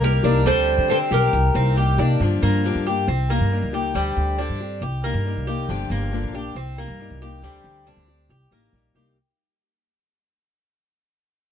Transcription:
0.00 0.21 C2 loud
0.00 0.23 G3 soft
0.00 0.23 A#3 medium
0.00 0.24 A#3 soft
0.00 0.23 D#4 medium
0.04 0.22 G4 medium
0.04 0.47 A#4 medium
0.23 0.45 C2 loud
0.23 0.44 G3 medium
0.23 0.45 A#3 medium
0.23 0.45 D4 medium
0.23 0.45 D#4 medium
0.23 0.45 G4 medium
0.44 0.77 D2 medium
0.44 0.87 D3 medium
0.44 0.88 G3 medium
0.44 0.89 C4 medium
0.44 0.89 G4 medium
0.44 0.87 A4 medium
0.44 0.90 C5 loud
0.78 0.99 D3 medium
0.88 1.10 D3 medium
0.88 1.10 G3 medium
0.88 1.11 C4 medium
0.88 1.10 C4 medium
0.88 1.09 G4 medium
0.88 0.96 A4 medium
0.88 0.97 C5 medium
1.10 1.32 B1 medium
1.10 1.32 G3 soft
1.10 1.33 C4 soft
1.10 1.32 G4 medium
1.10 1.54 G4 medium
1.10 1.74 A#4 medium
1.33 1.54 C2 loud
1.33 muted steel-string acoustic guitar stroke medium
1.54 1.96 C2 loud
1.54 1.75 A#3 soft
1.54 1.76 C4 medium
1.54 1.76 D#4 soft
1.54 1.76 G4 soft
1.75 1.97 G3 soft
1.75 1.98 A#3 medium
1.75 1.98 D#4 soft
1.75 1.98 G4 medium
1.75 1.97 G4 medium
1.98 2.19 C3 loud
1.98 2.21 G3 soft
1.98 2.20 A#3 medium
1.98 2.20 D4 medium
1.98 2.20 D#4 medium
1.98 2.19 G4 medium
2.20 2.41 G2 medium
2.20 2.63 D3 medium
2.20 2.64 F3 medium
2.20 2.64 A#3 medium
2.20 2.64 D4 medium
2.20 2.65 G4 medium
2.42 2.73 G2 loud
2.42 2.85 A#3 medium
2.64 2.85 D3 medium
2.64 2.86 F3 medium
2.64 2.86 A#3 medium
2.64 2.86 D4 medium
2.64 2.86 G4 medium
2.75 3.06 G2 medium
2.87 3.08 A#3 soft
2.87 3.08 D4 medium
2.87 3.07 G4 medium
3.08 3.39 C2 medium
3.08 3.29 C4 medium
3.08 muted steel-string acoustic guitar stroke medium
3.30 3.72 A#3 medium
3.30 3.51 A#3 soft
3.30 3.51 D#4 soft
3.30 3.51 G4 soft
3.40 3.61 G2 medium
3.52 3.73 G3 medium
3.52 3.73 A#3 soft
3.52 3.72 D#4 soft
3.52 3.72 G4 medium
3.62 3.93 C#2 medium
3.73 3.94 G3 medium
3.73 3.95 A#3 medium
3.73 3.94 D#4 medium
3.73 3.94 G4 medium
3.73 3.95 G4 medium
3.94 4.16 D2 medium
3.94 4.37 D3 medium
3.94 4.38 G3 medium
3.94 4.37 G3 medium
3.94 4.38 C4 medium
3.94 4.39 G4 medium
4.16 4.48 D2 medium
4.38 4.59 D3 medium
4.38 4.60 G3 medium
4.38 4.60 C4 medium
4.38 4.81 D4 medium
4.38 4.59 G4 medium
4.49 4.80 G2 medium
4.60 4.81 G3 soft
4.60 4.82 C4 soft
4.60 4.81 G4 medium
4.81 5.13 C2 medium
4.81 5.03 G4 medium
4.81 muted steel-string acoustic guitar stroke medium
5.04 5.46 A#3 medium
5.04 5.25 A#3 soft
5.04 5.26 D#4 soft
5.04 5.25 G4 soft
5.14 5.35 G2 loud
5.25 5.46 G3 medium
5.25 5.47 A#3 medium
5.25 5.47 D#4 medium
5.25 5.46 G4 medium
5.36 5.67 C2 medium
5.47 5.69 G3 medium
5.47 5.69 A#3 medium
5.47 5.69 D#4 medium
5.47 5.68 G4 medium
5.47 5.90 G4 medium
5.69 5.89 G1 loud
5.69 6.11 D3 medium
5.69 6.11 F3 medium
5.69 6.12 A#3 medium
5.69 6.12 D4 medium
5.69 6.13 G4 medium
5.90 6.21 G1 loud
5.90 6.33 A#3 medium
6.12 6.33 D3 medium
6.12 6.33 F3 medium
6.12 6.34 A#3 medium
6.12 6.33 D4 medium
6.12 6.32 G4 medium
6.23 6.54 A#1 medium
6.34 6.55 A#3 soft
6.34 6.55 D4 medium
6.34 6.55 G4 medium
6.34 6.56 G4 medium
6.55 6.87 C2 medium
6.55 6.77 C4 medium
6.55 muted steel-string acoustic guitar stroke medium
6.78 7.20 A#3 medium
6.78 6.99 A#3 soft
6.78 6.99 D#4 soft
6.78 6.99 G4 medium
6.88 7.09 G2 loud
7.00 7.21 G3 medium
7.00 7.21 A#3 medium
7.00 7.21 D#4 medium
7.00 7.20 G4 medium
7.10 7.41 C2 medium
7.21 7.42 G3 medium
7.21 7.43 A#3 medium
7.21 7.43 D#4 medium
7.21 7.42 G4 medium
7.21 7.43 G4 medium
7.42 7.63 D2 loud
7.42 7.85 D3 medium
7.42 7.85 G3 medium
7.42 7.86 G3 medium
7.42 7.86 C4 medium
7.42 7.87 G4 medium
7.64 7.95 D2 medium
7.86 8.07 D3 medium
7.86 8.08 G3 medium
7.86 8.08 C4 medium
7.86 8.29 D4 medium
7.86 8.07 G4 medium
7.96 8.28 D2 medium
8.08 8.29 G3 soft
8.08 8.30 C4 soft
8.08 8.29 G4 medium
8.29 8.50 C2 medium
8.29 8.51 G4 medium
8.29 muted steel-string acoustic guitar stroke medium
8.51 8.71 A1 medium
8.51 8.94 A#3 medium
8.51 8.72 A#3 soft
8.51 8.73 D#4 soft
8.51 8.72 G4 medium
8.73 8.93 A#1 medium
8.73 8.94 G3 soft
8.73 8.94 A#3 soft
8.73 8.95 D#4 medium
8.73 8.94 G4 medium
8.95 9.14 C2 medium
8.95 9.17 G3 medium
8.95 9.17 A#3 medium
8.95 9.16 D#4 medium
8.95 9.16 G4 medium

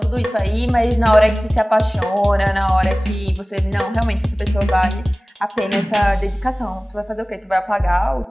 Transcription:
0.02 kick loud
0.02 closed hi-hat loud
0.17 0.23 F2 loud
0.17 closed hi-hat medium
0.24 cross-stick loud
0.39 kick medium
0.39 closed hi-hat medium
0.47 0.67 C2 medium
0.47 closed hi-hat loud
0.61 closed hi-hat soft
0.69 0.89 C2 loud
0.69 kick loud
0.69 closed hi-hat medium
0.83 closed hi-hat medium
0.91 1.03 C2 medium
0.91 closed hi-hat loud
1.06 1.47 C2 medium
1.06 snare medium
1.13 cross-stick loud
1.28 snare medium
1.28 closed hi-hat soft
1.36 closed hi-hat loud
1.50 1.57 C2 loud
1.50 closed hi-hat medium
1.58 closed hi-hat medium
1.72 closed hi-hat medium
1.80 kick loud
1.80 closed hi-hat loud
1.94 2.01 F2 loud
1.94 closed hi-hat medium
2.02 cross-stick loud
2.17 closed hi-hat medium
2.24 2.44 C2 medium
2.24 closed hi-hat loud
2.39 closed hi-hat soft
2.47 2.67 C2 loud
2.47 kick loud
2.47 closed hi-hat medium
2.61 closed hi-hat medium
2.69 2.81 C2 medium
2.69 closed hi-hat loud
2.83 3.24 C2 medium
2.83 snare medium
2.91 cross-stick loud
3.06 snare medium
3.06 closed hi-hat soft
3.13 closed hi-hat loud
3.28 3.34 C2 loud
3.28 closed hi-hat medium
3.36 closed hi-hat medium
3.58 kick loud
3.58 closed hi-hat loud
3.72 3.79 F2 medium
3.72 closed hi-hat medium
3.80 cross-stick loud
3.94 kick medium
3.94 closed hi-hat medium
4.02 4.22 C2 medium
4.02 closed hi-hat loud
4.17 closed hi-hat soft
4.24 4.44 C2 loud
4.24 kick loud
4.24 closed hi-hat medium
4.39 closed hi-hat medium
4.47 4.59 C2 medium
4.47 snare soft
4.47 closed hi-hat loud
4.61 5.02 C2 medium
4.61 snare medium
4.69 cross-stick loud
4.83 snare medium
4.83 closed hi-hat soft
4.91 closed hi-hat loud
5.06 5.12 C2 loud
5.06 closed hi-hat medium
5.13 closed hi-hat medium
5.28 closed hi-hat medium
5.35 closed hi-hat loud
5.50 closed hi-hat medium
5.58 cross-stick loud
5.72 clap medium
5.72 closed hi-hat medium
5.80 closed hi-hat loud
5.94 clap medium
5.94 closed hi-hat soft
6.02 7.78 G1 medium
6.02 crash medium
7.80 8.24 G1 medium

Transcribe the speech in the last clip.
tudo isso aí, mas na hora que se apaixona, na hora que você. Não, realmente essa pessoa vale a pena essa dedicação. Tu vai fazer o quê? Tu vai apagar o